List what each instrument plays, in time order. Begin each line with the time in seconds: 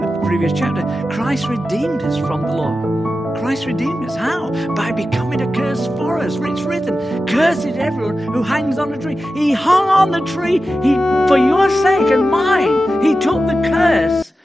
Already playing: grand piano G2 E3 B3 B4 E5 B5
0.00 grand piano G3 E5
0.22 grand piano G2 B5
0.42 grand piano D3 B4
0.62 grand piano B3 D6
0.81 grand piano D4 E5
1.03 grand piano B4
1.22 grand piano D3
1.43 grand piano D6
1.65 grand piano E5
1.83 grand piano B4
2.03 grand piano D3 D4
2.23 grand piano D3 D6
2.43 grand piano B3 E5
2.63 grand piano A2 A5
2.84 grand piano E3 A4
3.05 grand piano A3 C#6
3.25 grand piano C#4 E5
3.45 grand piano A4
3.66 grand piano E3
3.86 grand piano C#6
4.08 grand piano E5
4.27 grand piano A4
4.48 grand piano E3 C#4
4.69 grand piano E3 C#6
4.90 grand piano A3 E5
5.12 grand piano B2 A5
5.34 grand piano F#3 A4
5.56 grand piano A3 D6
5.78 grand piano B3 D5
6.00 grand piano D4 A4
6.21 grand piano F#3
6.44 grand piano D4 D6
6.65 grand piano D5
6.88 grand piano D4 A4
7.11 grand piano F#3 B3
7.33 grand piano F#3 D6
7.57 grand piano A3 D5
7.80 grand piano A2 A5
8.04 grand piano E3 A4
8.27 grand piano A3 C#6
8.52 grand piano C#4 E5
8.77 grand piano A4
9.00 grand piano E3
9.24 grand piano C#6
9.50 grand piano E5
9.72 grand piano A4
9.96 grand piano E3 C#4
10.20 grand piano E3 C#6
10.44 grand piano A3 E5
10.66 grand piano D2, alto saxophone F#4
11.11 grand piano A3 D4
11.55 alto saxophone G4
11.98 grand piano A3 D4, alto saxophone A4
12.22 alto saxophone G4
12.43 alto saxophone F#4
12.66 alto saxophone A4
12.87 grand piano A3 D4, alto saxophone G4
13.12 alto saxophone F#4
13.31 grand piano C#2, alto saxophone E4
13.76 grand piano A3 E4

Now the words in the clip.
the previous chapter, Christ redeemed us from the law Christ redeemed us. How? By becoming a curse for us. It's written, Cursed is everyone who hangs on a tree. He hung on the tree he, for your sake and mine. He took the curse.